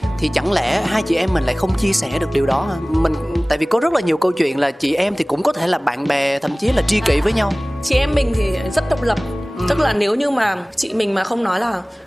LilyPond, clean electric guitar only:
\new Staff \with { instrumentName = "Clean electric guitar" } { \time 4/4 \key a \major \tempo 4 = 72 <a b e' cis''>8 <e' gis' cis''>8 <b e' cis''>8 <e' gis' cis''>8 <a b e' gis' cis''>8 <e' gis' cis''>8 <b e' gis' cis''>8 <e' gis' cis''>8 | r1 | <a b e' gis' cis''>8 <e' gis' cis''>8 <b e' gis' cis''>8 <e' gis' cis''>8 <a b e' gis' cis''>8 <e' gis' cis''>8 <b e' cis''>8 <e' gis' cis''>8 | }